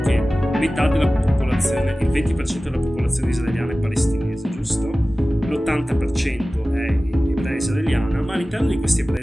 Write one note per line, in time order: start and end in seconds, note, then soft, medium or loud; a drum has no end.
0.00 1.97 F#4 medium
0.06 0.17 F#1 loud
0.06 0.17 C#3 loud
0.06 1.99 C#3 medium
0.06 1.99 F#3 medium
0.06 1.99 A3 medium
0.06 0.25 C#4 medium
0.06 0.25 F#4 medium
0.06 0.25 A4 medium
0.06 0.25 C#5 loud
0.06 kick loud
0.06 closed hi-hat medium
0.18 0.29 A3 medium
0.30 0.41 F#1 loud
0.30 0.41 F#4 medium
0.30 closed hi-hat medium
0.43 0.62 C#4 medium
0.43 0.62 F#4 medium
0.43 0.62 A4 medium
0.43 0.62 C#5 loud
0.43 0.54 C#5 medium
0.43 closed hi-hat medium
0.55 0.66 F#1 loud
0.55 0.66 A5 medium
0.55 snare loud
0.55 clap loud
0.55 closed hi-hat medium
0.67 0.78 F#6 medium
0.79 0.90 F#1 loud
0.79 1.24 C#4 medium
0.79 1.24 F#4 medium
0.79 1.24 A4 medium
0.79 1.24 C#5 medium
0.79 0.90 A5 medium
0.79 kick medium
0.79 closed hi-hat medium
0.91 1.02 F#1 loud
0.91 1.02 C#5 medium
0.91 closed hi-hat medium
1.04 1.15 F#4 loud
1.04 kick medium
1.04 closed hi-hat medium
1.16 1.27 F#1 loud
1.16 1.27 A3 medium
1.28 1.39 C#3 medium
1.28 kick medium
1.28 closed hi-hat medium
1.40 1.51 F#2 medium
1.40 1.51 A3 medium
1.40 closed hi-hat medium
1.52 1.63 F#1 loud
1.52 1.63 F#4 medium
1.52 snare loud
1.52 clap loud
1.52 closed hi-hat medium
1.65 1.84 C#4 medium
1.65 1.84 F#4 medium
1.65 1.84 A4 medium
1.65 1.84 C#5 loud
1.65 1.75 C#5 medium
1.77 1.88 F#1 loud
1.77 1.88 A5 medium
1.77 open hi-hat medium
1.89 2.00 F#6 medium
1.89 closed hi-hat medium
2.01 2.12 E1 loud
2.01 2.39 B3 medium
2.01 2.39 E4 medium
2.01 2.39 G#4 medium
2.01 kick loud
2.01 closed hi-hat medium
2.01 crash medium
2.25 2.36 E2 loud
2.25 kick medium
2.25 closed hi-hat medium
2.38 closed hi-hat soft
2.50 snare loud
2.50 closed hi-hat medium
2.62 2.73 E1 medium
2.74 2.85 E1 medium
2.74 2.93 B3 medium
2.74 2.93 E4 medium
2.74 2.93 G#4 medium
2.74 closed hi-hat medium
2.87 closed hi-hat medium
2.99 3.10 E1 loud
2.99 kick medium
2.99 closed hi-hat medium
3.11 3.17 E4 medium
3.11 3.17 G#4 medium
3.23 3.34 E1 medium
3.23 3.42 B3 medium
3.23 3.42 E4 medium
3.23 3.42 F#4 medium
3.23 kick medium
3.23 closed hi-hat medium
3.35 closed hi-hat medium
3.47 3.58 E1 loud
3.47 snare loud
3.47 closed hi-hat medium
3.60 3.79 B3 medium
3.60 3.79 E4 medium
3.60 3.79 G#4 medium
3.72 3.83 G#1 medium
3.72 closed hi-hat medium
3.84 closed hi-hat medium
3.96 4.07 A1 loud
3.96 4.34 C#4 medium
3.96 4.34 E4 medium
3.96 4.34 A4 medium
3.96 kick loud
3.96 closed hi-hat medium
4.21 4.31 A1 loud
4.21 closed hi-hat medium
4.33 closed hi-hat soft
4.45 snare loud
4.45 closed hi-hat medium
4.57 4.68 A1 loud
4.70 4.80 A1 loud
4.70 4.89 C#4 medium
4.70 4.89 E4 medium
4.70 4.89 A4 medium
4.70 closed hi-hat medium
4.82 closed hi-hat medium
4.94 5.05 A1 loud
4.94 kick medium
4.94 closed hi-hat medium
5.06 5.12 E4 medium
5.06 5.12 A4 medium
5.18 5.29 A1 medium
5.18 5.37 C#4 medium
5.18 5.37 E4 medium
5.18 5.37 G#4 medium
5.18 kick medium
5.18 closed hi-hat medium
5.30 5.41 A1 medium
5.30 closed hi-hat medium
5.43 5.53 C#2 medium
5.43 5.65 E5 medium
5.43 snare loud
5.43 closed hi-hat medium
5.55 5.74 C#4 medium
5.55 5.74 E4 medium
5.55 5.74 A4 medium
5.67 5.78 B1 medium
5.67 5.90 A5 medium
5.67 closed hi-hat medium
5.79 closed hi-hat medium
5.91 6.02 C#2 loud
5.91 6.30 C#4 medium
5.91 6.30 E4 medium
5.91 6.30 G#4 medium
5.91 kick loud
5.91 closed hi-hat medium
6.16 6.26 C#3 medium
6.16 kick medium
6.16 closed hi-hat medium
6.28 closed hi-hat soft
6.40 snare loud
6.40 closed hi-hat medium
6.52 6.63 C#2 medium
6.65 6.75 C#2 medium
6.65 6.84 C#4 medium
6.65 6.84 E4 medium
6.65 6.84 G#4 medium
6.65 closed hi-hat medium
6.77 closed hi-hat medium
6.89 7.00 C#2 loud
6.89 kick medium
6.89 closed hi-hat medium
7.01 7.08 E4 medium
7.01 7.08 G#4 medium
7.13 7.24 C#2 loud
7.13 7.32 C#4 medium
7.13 7.32 E4 medium
7.13 7.32 G#4 medium
7.13 kick medium
7.13 closed hi-hat medium
7.26 closed hi-hat medium
7.38 7.49 C#2 medium
7.38 snare loud
7.38 closed hi-hat medium
7.50 7.69 C#4 medium
7.50 7.69 E4 medium
7.50 7.69 G#4 medium
7.62 7.73 G#1 medium
7.62 closed hi-hat medium
7.75 closed hi-hat medium
7.87 7.97 A1 loud
7.87 8.25 C#4 medium
7.87 8.25 E4 medium
7.87 8.25 A4 medium
7.87 kick loud
7.87 closed hi-hat medium
8.11 8.22 A1 loud
8.11 closed hi-hat medium
8.23 closed hi-hat soft
8.35 snare loud
8.35 closed hi-hat medium
8.48 8.58 A1 medium
8.60 8.71 A1 medium
8.60 8.79 C#4 medium
8.60 8.79 E4 medium
8.60 8.79 A4 medium
8.60 kick medium
8.60 closed hi-hat medium
8.72 closed hi-hat medium
8.84 8.95 A1 medium
8.84 kick medium
8.84 closed hi-hat medium
8.96 9.03 E4 medium
8.96 9.03 A4 medium
9.08 9.17 A1 medium
9.08 9.17 C#4 medium
9.08 9.17 E4 medium
9.08 9.17 A4 medium
9.08 kick medium
9.08 closed hi-hat medium